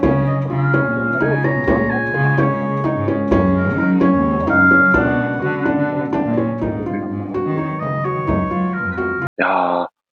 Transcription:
0.01 ambient pad C#3 G#3 F4, cello C#3, felt piano C#4, frame drum
0.27 oboe D#5, frame drum
0.49 cello C#3, felt piano F4, oboe F5, frame drum
0.74 felt piano C#4, frame drum
0.85 cello A#2
0.97 oboe F5, frame drum
1.20 cello C#3, felt piano D#4, oboe G#5, frame drum
1.44 felt piano C#4, oboe A#5
1.56 cello B2
1.68 cello A#2, ambient pad A#3 C#4, felt piano C#4, frame drum
1.90 oboe G#5, frame drum
2.14 cello C#3, felt piano F4, frame drum
2.38 felt piano C#4, oboe C#5, frame drum
2.51 cello C#3
2.61 frame drum
2.84 felt piano D#4, frame drum
2.97 cello G#2
3.08 felt piano C#4
3.31 cello F#2, ambient pad F#3 A#4, felt piano C#4, frame drum
3.55 oboe A#4, frame drum
3.77 cello F#3, felt piano D#4, oboe A#4, frame drum
4.00 felt piano C#4, oboe C#5, frame drum
4.14 cello D#2
4.24 frame drum
4.47 cello F#2, felt piano D#4, oboe F5, frame drum
4.71 felt piano C#4
4.83 cello F#3
4.94 cello B2, ambient pad B3 D4 F#4, felt piano D4, frame drum
4.98 oboe F#5
5.42 cello D3, felt piano F#4
5.65 felt piano D4, frame drum
5.77 cello D3
6.13 felt piano D4, frame drum
6.26 cello A#2
6.37 felt piano C#4
6.61 cello G#2, ambient pad G#3 B4, felt piano D#4, frame drum
6.65 ambient pad F#3
6.86 felt piano F4, frame drum
7.10 cello G#2
7.34 felt piano F#4, frame drum
7.46 cello D#3
7.57 felt piano D#4, oboe C#5, frame drum
7.79 cello C#3, oboe D#5, frame drum
8.05 felt piano F#4, oboe C#5
8.15 cello D#3
8.27 cello F#2, ambient pad A#3 F4 A#4, felt piano D#4, frame drum
8.50 cello F#3, felt piano F4, frame drum
8.73 oboe A#4
8.86 cello F2
8.92 oboe A#4 B4
8.97 felt piano F#4, frame drum
9.21 cello C#3, felt piano F4, frame drum

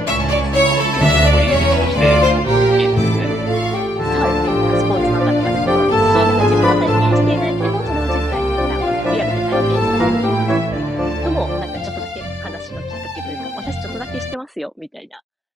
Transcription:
0.07 cello section C#2, double bass section C#2, viola section C#4, violin section E5 C#6
0.20 violin section A5
0.30 violin section D5 C#6
0.45 violin section A5
0.54 viola section E4, violin section C#5 C#6
0.69 violin section A5
0.79 violin section A4 C#6
0.92 violin section A5
1.01 cello section D2, double bass section D2, timpani D3, viola section D4, violin section D5 E5
1.14 violin section F5
1.26 violin section D5
1.38 violin section F5
1.49 double bass section E1, cello section E2, viola section C#4, violin section C#5 E5
1.61 violin section G5
1.73 violin section B4 E5
1.85 violin section G5
1.97 cello section D2, double bass section D2, timpani D3, viola section F4, violin section D5 F5
2.22 violin section C5
2.46 double bass section A#1, cello section A#2, viola section G4, violin section A#4 G5
2.72 violin section G4
2.97 double bass section A1, timpani A2, cello section A2, violin section E4 D6, viola section A4
3.22 clarinet D4, violin section D5, flute D5
3.47 clarinet F4, violin section F5 C#6, flute F5
3.73 clarinet G4, flute G5, violin section G5
3.98 double bass section D2, cello section D3, viola section D3 F4, french horn section F3 D4, clarinet A4, violin section A5, flute A5
4.11 viola section F3
4.23 bassoon F3, viola section A3, oboe D5
4.36 viola section D4
4.48 double bass section A1, cello section A2, viola section A3, clarinet G4, violin section G5, flute G5
4.59 viola section F3
4.72 viola section D3, bassoon F3, oboe D5
4.84 viola section F3
4.95 double bass section A#1, cello section A#2, viola section D3, french horn section F3 D4, clarinet F4, flute F5, violin section F5
5.08 viola section F3
5.19 bassoon F3, viola section A#3, clarinet D4, oboe D5, violin section D5, flute D5
5.31 viola section D4
5.42 double bass section F1, cello section F2, french horn section F3 D4, viola section A#3, clarinet F4, violin section F5, flute F5
5.54 viola section F3
5.66 viola section D3, bassoon F3, clarinet G4, oboe D5, flute G5, violin section G5
5.77 viola section F3
5.89 double bass section G1, cello section G2, french horn section E3 A#3, viola section A#3 E4, clarinet A4, violin section A5, flute A5
6.14 bassoon E3, french horn section C4, oboe E5
6.38 double bass section G#1, cello section G#2, french horn section F3 D4, viola section B3 F4, clarinet G#4, violin section G#5, flute G#5
6.63 bassoon F3, clarinet B4, oboe D5, violin section B5, flute B5
6.87 double bass section A1, timpani A2, cello section A2, french horn section F3 D4, viola section D4 F4, clarinet A4, violin section A5, flute A5
7.11 bassoon F3, clarinet D4, violin section D5, oboe D5, flute D5
7.35 french horn section E3 C#4, viola section C#4, clarinet F4, violin section F5, flute F5
7.59 bassoon E3, viola section E4, clarinet G4, oboe C#5, violin section G5, flute G5
7.78 clarinet A#4
7.84 double bass section D2, cello section D3, viola section D4 F4, clarinet A4, violin section A5, flute A5
8.09 bassoon F3, french horn section F3 D4, oboe D5
8.33 double bass section C2, cello section C3, clarinet G4, violin section G5, flute G5
8.57 french horn section F3 D4, bassoon F3, oboe D5
8.80 double bass section A#1, cello section A#2, viola section D4 F4, clarinet F4, violin section F5, flute F5
9.04 french horn section F3 D4, bassoon F3, clarinet E4, oboe D5, violin section E5, flute E5
9.27 double bass section A1, cello section A2, viola section D4 F4, clarinet F4, violin section F5, flute F5
9.52 bassoon F3, french horn section F3 D4, viola section C4, clarinet G4, oboe D5, flute G5, violin section G5
9.75 double bass section G1, cello section G2, viola section A#3 E4, clarinet A4, violin section A5, flute A5
9.99 french horn section E3 A#3, bassoon E3, clarinet F4, oboe A#4, violin section F5, flute F5
10.23 double bass section A1, cello section A2, viola section A3 E4, clarinet G4, violin section G5, flute G5
10.48 french horn section E3 C#4, bassoon E3, clarinet E4, oboe C#5, violin section E5, flute E5
10.73 double bass section D2, cello section D3, viola section A3 F4, clarinet D4, flute D5, violin section D5
10.98 bassoon F3, french horn section F3 D4, oboe D5, violin section A5
11.25 violin section G5
11.48 french horn section F3 D4, bassoon F3, oboe D5
11.73 double bass section F1, cello section F2, violin section F5
11.98 viola section A3 C4, violin section F4 A4
12.21 double bass section F1, cello section F2, violin section D5
12.45 viola section G3 D4, violin section G4 A#4
12.69 double bass section F1, cello section F2, violin section C5
12.93 viola section A#3 C4, violin section E4 C5 A5
13.17 cello section F2, violin section G5
13.41 viola section A#3 C4, violin section E4 C5
13.64 double bass section F1, cello section F2, violin section F5
13.88 viola section A3 C4, violin section F4 C5
14.11 double bass section E1, cello section E2, violin section D5

